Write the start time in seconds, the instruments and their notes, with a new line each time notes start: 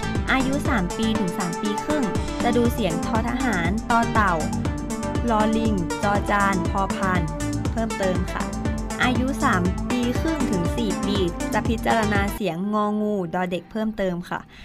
Already playing: ambient pad C3 A3 G4
0.03 detuned saw bass A1, synth pluck G4, closed hi-hat, low woodblock
0.15 synth pluck G3, kick, closed hi-hat
0.28 synth pluck E4, closed hi-hat
0.40 detuned saw bass A1, synth pluck G3, open hi-hat, percussion blips
0.53 detuned saw bass A1, closed hi-hat
0.65 synth pluck D4, analog synth lead A4, kick, closed hi-hat
0.78 detuned saw bass G1, closed hi-hat
0.90 synth pluck A3, open hi-hat, low woodblock
1.03 detuned saw bass A1, synth pluck G3, closed hi-hat
1.15 synth pluck D4, closed hi-hat, percussion blips
1.28 closed hi-hat
1.40 synth pluck G3, open hi-hat
1.53 closed hi-hat
1.65 synth pluck D4, closed hi-hat
1.78 closed hi-hat, low woodblock
1.90 synth pluck G3, open hi-hat, percussion blips
2.03 synth pluck G3, closed hi-hat
2.15 ambient pad D3 A#3, synth pluck G3, analog synth lead D4, kick, closed hi-hat, crash
2.28 synth pluck E4, closed hi-hat
2.40 detuned saw bass G1, synth pluck G3, open hi-hat, percussion blips
2.53 detuned saw bass G1, closed hi-hat
2.65 synth pluck D4, kick, closed hi-hat
2.78 detuned saw bass F1, closed hi-hat, low woodblock
2.90 synth pluck A3, analog synth lead C4, open hi-hat
3.03 detuned saw bass G1, synth pluck G3, closed hi-hat
3.15 synth pluck D4, kick, closed hi-hat, percussion blips
3.28 closed hi-hat
3.40 detuned saw bass G1, synth pluck D4, open hi-hat
3.53 detuned saw bass G1, closed hi-hat
3.65 kick, closed hi-hat, low woodblock
3.78 detuned saw bass G1, closed hi-hat
3.90 synth pluck A#4, open hi-hat, percussion blips
4.03 detuned saw bass G1, synth pluck G4, closed hi-hat
4.15 synth pluck G3, ambient pad A4, kick, closed hi-hat
4.28 synth pluck E4, closed hi-hat
4.40 detuned saw bass G1, synth pluck G3, open hi-hat
4.53 detuned saw bass G1, closed hi-hat, low woodblock
4.65 synth pluck D4, analog synth lead D4, kick, closed hi-hat, percussion blips
4.78 detuned saw bass F1, closed hi-hat
4.90 synth pluck A3, open hi-hat
5.03 detuned saw bass G1, synth pluck G3, closed hi-hat
5.15 synth pluck D4, kick, closed hi-hat
5.28 closed hi-hat
5.40 detuned saw bass G1, synth pluck D4, open hi-hat, percussion blips, low woodblock
5.53 detuned saw bass G1, closed hi-hat
5.65 kick, closed hi-hat
5.78 detuned saw bass G1, closed hi-hat
5.90 synth pluck A#4, open hi-hat
6.03 detuned saw bass G1, synth pluck G4, closed hi-hat
6.15 ambient pad C3 A3 G4, synth pluck G3, analog synth lead E4, kick, closed hi-hat, percussion blips
6.28 synth pluck E4, closed hi-hat, low woodblock
6.40 detuned saw bass A1, synth pluck G3, open hi-hat
6.53 detuned saw bass A1, closed hi-hat
6.65 synth pluck D4, kick, closed hi-hat
6.78 detuned saw bass G1, closed hi-hat
6.90 synth pluck A3, analog synth lead D4, open hi-hat, percussion blips
7.03 detuned saw bass A1, synth pluck G3, closed hi-hat
7.15 synth pluck D4, kick, closed hi-hat, low woodblock
7.28 closed hi-hat
7.40 detuned saw bass A1, synth pluck D4, open hi-hat
7.53 detuned saw bass A1, closed hi-hat
7.65 kick, closed hi-hat, percussion blips
7.78 detuned saw bass A1, closed hi-hat
7.90 synth pluck A4, open hi-hat
8.03 detuned saw bass A1, synth pluck G4, closed hi-hat, low woodblock
8.15 synth pluck G3, kick, closed hi-hat
8.28 synth pluck E4, closed hi-hat
8.40 detuned saw bass A1, synth pluck G3, open hi-hat, percussion blips
8.53 detuned saw bass A1, closed hi-hat
8.65 analog synth lead A3, synth pluck D4, kick, closed hi-hat
8.78 detuned saw bass G1, closed hi-hat
8.90 synth pluck A3, open hi-hat, low woodblock
9.03 detuned saw bass A1, synth pluck G3, closed hi-hat
9.15 synth pluck D4, kick, closed hi-hat, percussion blips
9.28 closed hi-hat
9.40 detuned saw bass A1, open hi-hat
9.53 detuned saw bass A1, closed hi-hat
9.65 synth pluck A3, kick, closed hi-hat
9.78 detuned saw bass A1, closed hi-hat, low woodblock
9.90 synth pluck G4, open hi-hat, percussion blips
10.03 detuned saw bass A1, synth pluck E3, closed hi-hat
10.15 ambient pad D3 A#3, synth pluck G3, analog synth lead D4, kick, closed hi-hat
10.28 synth pluck E4, closed hi-hat
10.40 detuned saw bass G1, synth pluck G3, open hi-hat, percussion blips
10.53 detuned saw bass G1, closed hi-hat
10.65 synth pluck D4, kick, closed hi-hat
10.78 detuned saw bass F1, closed hi-hat, low woodblock
10.90 synth pluck A3, analog synth lead C4, open hi-hat
11.03 detuned saw bass G1, synth pluck G3, closed hi-hat
11.15 synth pluck D4, kick, closed hi-hat, percussion blips
11.28 closed hi-hat
11.40 detuned saw bass G1, synth pluck D4, open hi-hat
11.53 detuned saw bass G1, closed hi-hat
11.65 kick, closed hi-hat, low woodblock
11.78 detuned saw bass G1, closed hi-hat
11.90 synth pluck A#4, open hi-hat, percussion blips
12.03 detuned saw bass G1, synth pluck G4, closed hi-hat
12.15 synth pluck G3, kick, closed hi-hat
12.28 synth pluck E4, closed hi-hat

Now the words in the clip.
อายุ 3 ปีถึง 3 ปีครึ่ง จะดูเสียงทอทหาร ตอเต่าลอลิง จอจาน พอพันเพิ่มเติมค่ะอายุ 3 ปีครึ่งถึง 4 ปี จะพิจารณาเสียงงองูดอเด็กเพิ่มเติมค่ะ